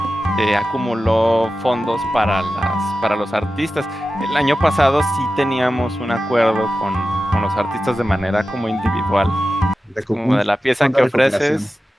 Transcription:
Already playing: G2 D3 G3 C#6
0.05 tabla te
0.24 G3 B5, tabla na, tabla ge
0.65 tabla na
0.77 G3
1.05 tabla tin, tabla ge
1.25 G2, tabla na
1.44 tabla na
1.64 F#5
1.74 D3 A5
1.83 B5, tabla te
1.94 tabla te
2.04 tabla ke
2.14 tabla te
2.23 G3 C#6, tabla tin, tabla ge
2.63 B5, tabla na, tabla ge
2.72 G3
3.02 tabla na
3.18 G2
3.42 tabla tin, tabla ge
3.68 D3
3.81 tabla na
4.01 F#5
4.09 A5
4.14 G3
4.19 B5, tabla te
4.30 tabla te
4.41 tabla ke
4.51 tabla te
4.58 C#6, tabla na, tabla ge
4.63 G3
4.80 tabla ge
4.98 B5, tabla na, tabla ge
5.11 G2
5.39 tabla na
5.60 D3
5.78 tabla tin, tabla ge
6.06 G3
6.17 tabla na
6.40 F#5
6.48 G3 A5
6.56 B5, tabla na
6.95 C#6, tabla na, tabla ge
7.00 G2
7.13 tabla ge
7.30 D3 B5, tabla na, tabla ge
7.71 A5, tabla na
7.78 G3
8.09 tabla tin, tabla ge
8.27 G3
8.48 tabla na
8.68 G2 F#5
8.78 A5
8.86 B5, tabla na, tabla ge
9.05 tabla ge
9.20 D3
9.24 C#6, tabla tin, tabla ge
9.61 B5, tabla na, tabla ge
9.66 G3

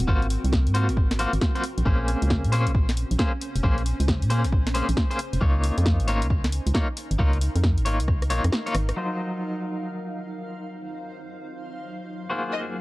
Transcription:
Already playing: C4 F#4 A#4
0.00 closed hi-hat
0.08 G#1 A#3 F4 F#4 C5, kick
0.22 closed hi-hat
0.30 open hi-hat
0.44 C2, closed hi-hat
0.52 kick, snare
0.67 G#2, closed hi-hat
0.74 A#3 F4 F#4 C5, open hi-hat
0.89 G#1, snare, closed hi-hat
0.97 kick
1.11 snare, closed hi-hat
1.19 A#3 F4 F#4 C5, open hi-hat
1.33 G#1, closed hi-hat
1.41 kick, snare
1.55 A#3 F4 F#4 C5, closed hi-hat
1.63 C#4, open hi-hat
1.78 A#1 C5, closed hi-hat
1.85 A#1 A#3 C#4 G#4 C5, kick
2.08 open hi-hat
2.22 C#2, closed hi-hat
2.30 kick, snare
2.35 G#5
2.44 A#2, closed hi-hat
2.52 A#3 C#4 G#4 C5, open hi-hat
2.67 A#1, closed hi-hat
2.75 kick
2.89 snare, closed hi-hat
2.97 open hi-hat
3.11 A#1, closed hi-hat
3.19 A#3 C#4 G#4 C5, kick, snare
3.41 open hi-hat
3.56 F1, closed hi-hat
3.63 A#1 A#3 C#4 G#4 C5, kick
3.78 closed hi-hat
3.86 open hi-hat
4.00 C#2, closed hi-hat
4.08 kick, snare
4.22 A#2, closed hi-hat
4.30 A#3 C#4 G#4 C5, open hi-hat
4.44 A#1, snare, closed hi-hat
4.52 kick
4.67 snare, closed hi-hat
4.74 A#3 C#4 G#4 C5, open hi-hat
4.89 A#1, closed hi-hat
4.97 kick, snare
5.11 A#3 C#4 G#4 C5, closed hi-hat
5.19 open hi-hat
5.33 F1, closed hi-hat
5.41 C#2 A#3 D#4 F4 C#5, kick
5.61 A#4, open hi-hat
5.78 F2, closed hi-hat
5.86 kick, snare
6.00 G#1, closed hi-hat
6.08 A#3 D#4 F4 C#5, open hi-hat
6.22 C#2 F5, closed hi-hat
6.30 kick
6.44 snare, closed hi-hat
6.52 open hi-hat
6.67 C#2, closed hi-hat
6.74 A#3 D#4 F4 C#5, kick, snare
6.97 open hi-hat
7.11 G#1, closed hi-hat
7.19 C#2 A#3 D#4 F4 C#5, kick
7.33 closed hi-hat
7.41 open hi-hat
7.56 F2, closed hi-hat
7.64 kick, snare
7.78 G#1, closed hi-hat
7.85 A#3 D#4 F4 C#5, open hi-hat
8.00 C#2, closed hi-hat
8.08 kick, cross-stick
8.22 cross-stick, closed hi-hat
8.30 A#1 A#3 D#4 F4 C#5, open hi-hat
8.44 F2, cross-stick, closed hi-hat
8.53 cross-stick, snare
8.66 A#3 D#4 F4 C#5, closed hi-hat
8.75 G#1, cross-stick, open hi-hat
8.89 cross-stick, closed hi-hat
8.96 F#3 D#4 F4 C5
9.32 F#3
9.59 C5
12.30 A#3 C4 F4 F#4 G#4 C5
12.52 D#5
12.60 A#4

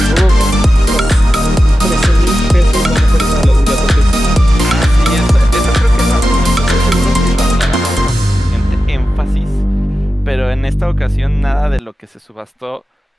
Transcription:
Already playing: G1 G3 A#3 D4 A4 G5 G6
0.06 closed hi-hat
0.17 kick, clap, closed hi-hat
0.29 G1 G3 A#3 D4 A4 C5 C6, closed hi-hat
0.41 open hi-hat
0.52 G1 G3 A#3 D4 A4 D5 D6, closed hi-hat
0.64 D#1 G3 A#3 D#4 A#4 D#5 D#6, kick, closed hi-hat
0.76 closed hi-hat
0.87 D#1 G3 A#3 D#4 A#4 C5 C6, open hi-hat
0.99 D#1 G3 A#3 D#4 A#4 F5 F6, closed hi-hat, high woodblock
1.11 D#1 G3 A#3 D#4 A#4 D#5 D#6, kick, clap, closed hi-hat
1.22 closed hi-hat
1.34 D#1 G3 A#3 D#4 A#4 D#5 D#6, open hi-hat, high woodblock
1.46 closed hi-hat
1.57 D#1 D#4 A#4 D#5 D#6, kick, closed hi-hat
1.69 closed hi-hat
1.80 D#1 G3 A#3 D#4 A#4 D#5 D#6, open hi-hat
1.92 D#1 G3 A#3 D#4 A#4 D#5 D#6, closed hi-hat
2.04 D#1 D#6, kick, clap, closed hi-hat, high woodblock
2.15 closed hi-hat
2.27 D#1 G3 A#3 D#4 A#4 D#5 D#6, open hi-hat
2.38 closed hi-hat
2.50 D#1 D#6, kick, closed hi-hat
2.62 closed hi-hat
2.73 D#1 G3 A#3 D#4 A#4 C5 C6, open hi-hat
2.85 D#1 G3 A#3 D#4 A#4 F5 F6, closed hi-hat, high woodblock
2.97 D#1 G3 A#3 D#4 A#4 D#5 D#6, kick, clap, closed hi-hat
3.08 open hi-hat
3.20 D#1 G3 A#3 D#4 A#4 D#5 D#6, open hi-hat, high woodblock
3.31 closed hi-hat
3.43 D#1 G3 D#6, kick, closed hi-hat
3.55 closed hi-hat
3.66 D#1 G3 A#3 D#4 A#4 D#5 D#6, open hi-hat
3.78 D#1 G3 A#3 D#4 A#4 D#5 D#6, closed hi-hat
3.90 D#2 G3 A#3 D#4 D#5 D#6, kick, clap, closed hi-hat
4.01 closed hi-hat
4.13 D#1 G3 A#3 D#4 A#4 D#5 D#6, open hi-hat
4.25 closed hi-hat
4.36 A#1 F3 A#3 D4 A#4 D5 D6, kick, closed hi-hat
4.48 closed hi-hat
4.59 A#1 F3 A#3 D4 A#4 C5 C6, open hi-hat
4.71 A#1 F3 A#3 D4 A#4 F5 F6, closed hi-hat, high woodblock
4.83 A#1 F3 A#3 D4 A#4 D5 D6, kick, clap, closed hi-hat
4.94 closed hi-hat
5.06 A#1 F3 A#3 D4 A#4 D5 D6, open hi-hat, high woodblock
5.18 closed hi-hat
5.29 A#1 A#3 D4 D5 D6, kick, closed hi-hat
5.41 closed hi-hat
5.52 A#1 F3 A#3 D4 A#4 D5 D6, open hi-hat
5.64 A#1 F3 A#3 D4 A#4 D5 D6, closed hi-hat
5.76 A#1 F3 A#3 D4 A#4 D5 D6, kick, clap, closed hi-hat, high woodblock
5.87 closed hi-hat
5.99 A#1 F3 A#3 D4 A#4 D5 D6, open hi-hat
6.11 closed hi-hat
6.22 F1 F3 A#3 C4 A#4 C5 C6, closed hi-hat
6.34 closed hi-hat
6.45 F1 F3 A#3 C4 A#4 C5 C6, open hi-hat
6.57 F1 F3 A#3 C4 A#4 D5 D6, closed hi-hat, high woodblock
6.69 F1 F3 A#3 C4 A#4 C5 C6, clap, closed hi-hat
6.80 open hi-hat
6.92 F1 F3 A#3 C4 A#4 C5 C6, open hi-hat, high woodblock
7.04 closed hi-hat
7.15 F1 F3 A#3 C4 A#4 C5 C6, closed hi-hat
7.27 closed hi-hat
7.38 F1 F3 A#3 C4 A#4 D#5 D#6, open hi-hat
7.50 closed hi-hat
7.62 clap, closed hi-hat
7.73 F2 F3 A#3 C4 A#4 C5 C6, closed hi-hat
7.85 open hi-hat
7.96 F1 F3 A#3 C4 A#4 C5 C6, closed hi-hat
8.08 G1, crash, sub drop

